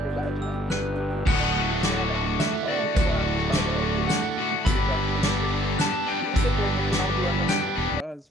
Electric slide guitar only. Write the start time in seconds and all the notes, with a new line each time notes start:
Already playing: D5
0.70 B4
1.27 F#5
2.40 E5
2.68 D5
4.07 F#5
4.65 B5
5.81 A5
6.08 G5
7.49 G5